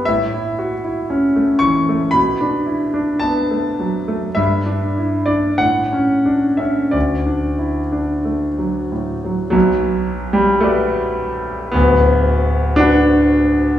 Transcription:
\new Staff \with { instrumentName = "Grand piano" } { \time 4/4 \key d \major \tempo 4 = 54 << { e''4. cis'''8 b''4 a''4 | e''8. d''16 fis''8. e''16 d''4. r8 | \key b \minor fis8. g16 a4 b4 d'4 | } \\ { a,16 e'16 fis'16 e'16 cis'16 a16 e16 a16 b,16 d'16 e'16 d'16 b16 a16 fis16 a16 | g,16 d'16 e'16 d'16 a,16 cis'16 d'16 cis'16 d,16 d'16 e'16 d'16 a16 fis16 a,16 fis16 | <b,, b,>4 <fis' b' d''>4 <d,, d,>4 <fis' b' fis''>4 | } >> }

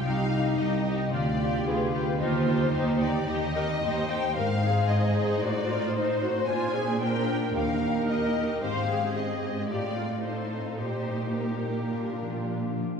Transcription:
<<
  \new Staff \with { instrumentName = "Violin section" } { \time 4/4 \key c \minor \tempo 4 = 111 f''4 ees''4 d''4 b'4 | c''4. d''8 ees''4. g''8 | \key ees \major f''4 ees''4 d''4 c''4 | aes''4 g''4 f''4 ees''4 |
f''4 ees''4 d''4 c''4 | c''4 bes'2~ bes'8 r8 | }
  \new Staff \with { instrumentName = "Viola section" } { \time 4/4 \key c \minor ees'2 f'8 g'8 aes'8 g'8 | f'4 ees'4 g'8 bes'8 c''4 | \key ees \major bes'8 aes'4. ges'8 f'8 ees'8 ges'8 | f'8 aes'8 bes'4 bes'2 |
c''8 aes'4. g'8 f'8 a'4 | g'2.~ g'8 r8 | }
  \new Staff \with { instrumentName = "Violin section" } { \time 4/4 \key c \minor << { g'8 g'8 g'8 g'8 g'8 g'8 g'8 g'8 | g'8 g'8 g'8 g'8 g'8 g'8 g'8 g'8 | \key ees \major c''1~ | c''2 g'2~ |
g'2 f'2 | g'2 f'4. r8 | } \\ { ees'8 ees'8 ees'8 ees'8 f'8 f'8 f'8 f'8 | ees'8 ees'8 ees'8 ees'8 ees'8 ees'8 ees'8 ees'8 | ees'1 | d'2 ees'2 |
c'2 ees'2~ | ees'2 d'4. r8 | } >> }
  \new Staff \with { instrumentName = "Harp" } { \time 4/4 \key c \minor <c g>8 c'8 ees'8 c'8 d8 b8 f'8 b8 | ees8 ees'8 g'8 ees'8 ees8 c'8 g'8 ees'8 | \key ees \major aes,8 c'8 ees'8 c'8 a,8 c'8 ees'8 c'8 | bes,8 c'8 d'8 c'8 ees8 ees'8 g'8 ees'8 |
aes,8 c'8 ees'8 c'8 a,8 c'8 ees'8 c'8 | bes,8 g8 ees'8 g8 bes,8 f8 d'8 f8 | }
  \new Staff \with { instrumentName = "Cello section" } { \clef bass \time 4/4 \key c \minor c,4 c,4 d,4 d,4 | ees,4 ees,4 ees,4 ees,4 | \key ees \major aes,2 a,2 | bes,2 ees,2 |
aes,2 a,2 | bes,2.~ bes,8 r8 | }
>>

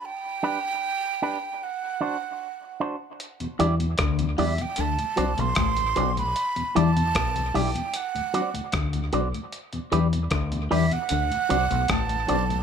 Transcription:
<<
  \new Staff \with { instrumentName = "Flute" } { \time 4/4 \key d \mixolydian \tempo 4 = 76 g''2 fis''4. r8 | r4. e''16 g''16 a''8. c'''4 b''16~ | b''8 a''4 g''8 fis''4 r4 | r4. e''16 fis''4~ fis''16 a''4 | }
  \new Staff \with { instrumentName = "Clean electric guitar" } { \time 4/4 \key d \mixolydian r8 <d' g' b'>8 r8 <d' g' b'>8 r8 <d' fis' c''>8 r8 <d' fis' c''>8 | r8 <e' g' d''>8 r8 <e' g' d''>8 r8 <fis' c'' d''>8 r8 <fis' c'' d''>8 | r8 <e' g' d''>8 r8 <e' g' d''>8 r8 <fis' c'' d''>8 r8 <fis' c'' d''>8 | r8 <g' b' d''>8 r8 <g' b' d''>8 r8 <fis' c'' d''>8 r8 <fis' c'' d''>8 | }
  \new Staff \with { instrumentName = "Clean electric guitar" } { \clef bass \time 4/4 \key d \mixolydian r1 | r8 e8 d8 e16 r16 d16 r16 c16 b,16 a,8 b,8 | r8 e8 b,8 b,16 r4 r16 d8 b,16 r16 | r8 e8 d8 e16 r16 d16 r16 c16 b,16 a,8 b,8 | }
  \new Staff \with { instrumentName = "Tonewheel organ" } { \time 4/4 \key d \mixolydian r1 | r8 <g d' e'>8 r8 <g d' e'>8 r8 <fis c' d'>8 r8 <fis c' d'>8 | r8 <g d' e'>8 r8 <g d' e'>8 r8 <fis c' d'>8 r8 <fis c' d'>8 | r8 <g d' e'>8 r8 <g d' e'>8 r8 <fis c' d'>8 r8 <fis c' d'>8 | }
  \new Staff \with { instrumentName = "Tonewheel organ" } { \clef bass \time 4/4 \key d \mixolydian r1 | r16 <e, b,>16 r16 <e, b,>16 r16 <e, b,>16 r16 <e, b,>16 r16 <d, a,>16 r16 <d, a,>16 r16 <d, a,>16 r16 <d, a,>16 | r16 <e, b,>16 r16 <e, b,>16 r16 <e, b,>16 r16 <e, b,>16 r16 <d, a,>16 r16 <d, a,>16 r16 <d, a,>16 r16 <d, a,>16 | r16 <e, b,>16 r16 <e, b,>16 r16 <e, b,>16 r16 <e, b,>16 r16 <d, a,>16 r16 <d, a,>16 r16 <d, a,>16 r16 <d, a,>16 | }
  \new Staff \with { instrumentName = "Fingered electric bass" } { \clef bass \time 4/4 \key d \mixolydian r1 | r8 e,8 d,8 e,16 r16 d,16 r16 c,16 b,,16 a,,8 b,,8 | r8 e,8 b,,8 b,,16 r4 r16 d,8 b,,16 r16 | r8 e,8 d,8 e,16 r16 d,16 r16 c,16 b,,16 a,,8 b,,8 | }
  \new DrumStaff \with { instrumentName = "Drums" } \drummode { \time 4/4 r4 r4 r4 r4 | hh16 hh16 hh16 hh16 <hh bd ss>16 hh16 hho16 hh16 hh16 hh16 hh16 hh16 <hh bd ss>16 hh16 hh16 hh16 | hh16 hh16 hh16 hh16 <hh bd ss>16 hh16 hho16 hh16 hh16 hh16 hh16 hh16 <hh bd ss>16 hh16 hh16 hh16 | hh16 hh16 hh16 hh16 <hh bd ss>16 hh16 hho16 hh16 hh16 hh16 hh16 hh16 <hh bd ss>16 hh16 hh16 hh16 | }
>>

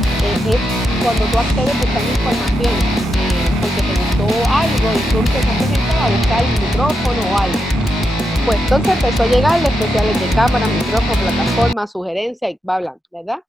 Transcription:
<<
  \new Staff \with { instrumentName = "Distorted electric guitar" } { \clef bass \time 4/4 \key cis \minor \tempo 4 = 184 <e, b, e>8 <cis, gis, cis>8 <cis, gis,>8 <b, fis b>4 <dis, ais, dis>8 <cis, gis, cis>8 <dis, ais, dis>8 | <cis, gis, cis>8 <cis, gis,>8 <e, b, e>8 <cis, gis, cis>4 <a, e a>8 <cis, gis, cis>8 <cis, gis,>8 | <e, b, e>8 <cis, gis, cis>8 <cis, gis,>8 <fis, cis fis>8 <e, b, e>8 <cis, gis,>8 <fis, cis fis>8 <gis, dis gis>8 | <cis, gis, cis>8 <cis, gis,>8 <e, b, e>8 <cis, gis, cis>4 <a, e a>8 <cis, gis, cis>8 <cis, gis,>8 |
<e, b, e>8 <cis, gis, cis>8 <cis, gis,>8 <b, fis b>4 <dis, ais, dis>8 <cis, gis, cis>8 <dis, ais, dis>8 | <cis, gis, cis>8 <cis, gis,>8 <e, b, e>8 <cis, gis, cis>4 <dis, ais, dis>8 <fis, cis fis>8 <cis, gis,>8 | <gis, dis gis>8 <a, e a>4 <cis, gis, cis>8 <e, b, e>8 <cis, gis,>8 <dis, ais, dis>8 <cis, gis, cis>8 | <cis, gis, cis>8 <cis, gis,>8 <e, b, e>8 <cis, gis, cis>4 <dis, ais, dis>8 <fis, cis fis>8 <cis, gis,>8 |
<gis, dis gis>4 <e, b, e>8 <cis, gis, cis>8 <e, b, e>4 <b, fis b>4 | }
  \new Staff \with { instrumentName = "Distorted electric guitar" } { \clef bass \time 4/4 \key cis \minor <e, b, e>8 <cis, gis, cis>8 <cis, gis,>8 <b, fis b>4 <dis, ais, dis>8 <cis, gis, cis>8 <dis, ais, dis>8 | <cis, gis, cis>8 <cis, gis,>8 <e, b, e>8 <cis, gis, cis>4 <a, e a>8 <cis, gis, cis>8 <cis, gis,>8 | <e, b, e>8 <cis, gis, cis>8 <cis, gis,>8 <fis, cis fis>8 <e, b, e>8 <cis, gis,>8 <fis, cis fis>8 <gis, dis gis>8 | <cis, gis, cis>8 <cis, gis,>8 <e, b, e>8 <cis, gis, cis>4 <a, e a>8 <cis, gis, cis>8 <cis, gis,>8 |
<e, b, e>8 <cis, gis, cis>8 <cis, gis,>8 <b, fis b>4 <dis, ais, dis>8 <cis, gis, cis>8 <dis, ais, dis>8 | <cis, gis, cis>8 <cis, gis,>8 <e, b, e>8 <cis, gis, cis>4 <dis, ais, dis>8 <fis, cis fis>8 <cis, gis,>8 | <gis, dis gis>8 <a, e a>4 <cis, gis, cis>8 <e, b, e>8 <cis, gis,>8 <dis, ais, dis>8 <cis, gis, cis>8 | <cis, gis, cis>8 <cis, gis,>8 <e, b, e>8 <cis, gis, cis>4 <dis, ais, dis>8 <fis, cis fis>8 <cis, gis,>8 |
<gis, dis gis>4 <e, b, e>8 <cis, gis, cis>8 <e, b, e>4 <b, fis b>4 | }
  \new Staff \with { instrumentName = "Picked electric bass" } { \clef bass \time 4/4 \key cis \minor e,,8 cis,,8 cis,,8 b,,4 dis,,8 cis,,8 dis,,8 | cis,,8 cis,,8 e,,8 cis,,4 a,,8 cis,,8 cis,,8 | e,,8 cis,,8 cis,,8 fis,,8 e,,8 cis,,8 fis,,8 gis,,8 | cis,,8 cis,,8 e,,8 cis,,4 a,,8 cis,,8 cis,,8 |
e,,8 cis,,8 cis,,8 b,,4 dis,,8 cis,,8 dis,,8 | cis,,8 cis,,8 e,,8 cis,,4 dis,,8 fis,,8 cis,,8 | gis,,8 a,,4 cis,,8 e,,8 cis,,8 dis,,8 cis,,8 | cis,,8 cis,,8 e,,8 cis,,4 dis,,8 fis,,8 cis,,8 |
gis,,4 e,,8 cis,,8 e,,4 b,,4 | }
  \new DrumStaff \with { instrumentName = "Drums" } \drummode { \time 4/4 <hho bd>8 bd8 <hho sn>8 bd8 hho8 bd8 <hho sn>8 bd8 | <cymc bd>8 bd8 <hho sn>8 bd8 hho8 bd8 <hho sn>8 bd8 | <hho bd>8 bd8 <hho sn>8 bd8 <hho bd>8 bd8 <hho sn>8 bd8 | <hho bd>8 bd8 <hho sn>8 bd8 hho8 bd8 <hho sn>8 bd8 |
<hho bd>8 bd8 <hho sn>8 bd8 bd8 toml8 bd8 tomfh8 | <bd cymr>8 <bd cymr>8 <cymr sn>8 <bd cymr>8 cymr8 <bd cymr>8 <cymr sn>8 <bd cymr>8 | <bd cymr>8 <bd cymr>8 <cymr sn>8 <bd cymr>8 <bd cymr>8 <bd cymr>8 <cymr sn>8 <bd cymr>8 | <bd cymr>8 <bd cymr>8 <cymr sn>8 <bd cymr>8 cymr8 <bd cymr>8 <cymr sn>8 <bd cymr>8 |
<bd cymr>8 cymr8 <cymr sn>8 <bd cymr>8 <bd cymr>8 cymr8 sn8 tomfh8 | }
>>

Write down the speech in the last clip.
Eh, es cuando tú accedes buscando informaciones, eh, porque te gustó algo y tú empezaste a entrar a buscar un micrófono o algo. fue. Entonces empezó a llegarle especiales de cámaras, micrófonos, plataformas, sugerencias y bla, bla, ¿verdad?